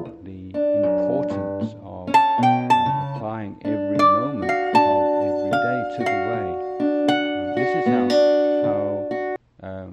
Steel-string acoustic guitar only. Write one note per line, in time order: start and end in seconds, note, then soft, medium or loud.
0.05 0.77 D2 medium
0.54 1.59 D4 medium
0.83 1.30 F#2 medium
1.30 1.61 G2 medium
1.61 2.33 A2 medium
2.07 3.13 C#4 medium
2.38 2.85 B2 medium
2.86 3.17 C#3 medium
3.16 3.88 D2 medium
3.65 4.73 D4 medium
3.95 4.67 D3 medium
4.42 6.00 F#4 medium
4.73 5.45 A2 medium
4.73 6.79 D4 medium
5.51 6.23 D3 medium
6.00 7.56 F#4 medium
6.33 7.03 D2 medium
6.80 7.86 D4 medium
7.08 7.79 D3 medium
7.57 9.10 F#4 medium
7.86 8.57 A2 medium
7.86 8.10 B3 medium
8.10 9.36 D4 soft
8.64 9.35 D3 medium
9.11 9.36 F#4 medium